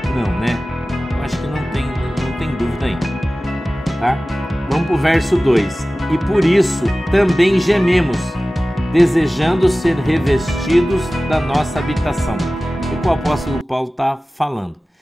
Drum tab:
HH |o---o---o---o---|o---o---o---o---|o---o---o---o---|o---o---o---o---|
SD |----o-------o---|----o-------o---|----o-------o---|----o-------o---|
T2 |----------------|----------------|----------------|----------------|
FT |----------------|----------------|----------------|----------------|
BD |o-o-------o-----|o-o-------o---o-|--o-------o-----|o-o-------o-----|

HH |o---o---o---o---|o---o---o---o---|o-o-o-o-o-o-o-o-|o-o-o-o-o-o-o-o-|
SD |----o-------o---|----o-------o---|----o-------o---|----o-------o---|
T2 |----------------|--------------o-|----------------|----------------|
FT |----------------|---------------o|----------------|----------------|
BD |o-o-------o-----|o-o-------o-----|o-o-------o-----|o-o-------o-----|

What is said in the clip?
Não, né? Eu acho que não tem, não tem dúvida aí. Tá? Vamos para o verso 2. E por isso também gememos, desejando ser revestidos da nossa habitação. O que, que o apóstolo Paulo está falando?